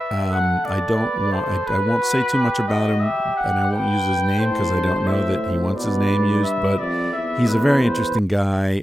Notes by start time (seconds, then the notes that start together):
Already playing: E5
0.30 A4 F#5
0.65 D5
0.98 B4
1.32 A4 C5
1.66 B4
2.00 F#4
2.33 G4
2.67 F#4 D#5
3.01 G4 E5
3.36 F#5
3.71 B4 G5
4.38 A2 A4 C5
4.72 G2
5.06 A2 C5 E5
5.41 C5
5.74 B2 B4 D5
6.09 G2
6.43 E5
6.78 F2 D5
7.12 E2 B4 E5
7.47 B4
7.81 C5
8.15 G#2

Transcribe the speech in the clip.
Um, I don't want. I, I won't say too much about him, and I won't use his name because I don't know that he wants his name used. But he's a very interesting guy.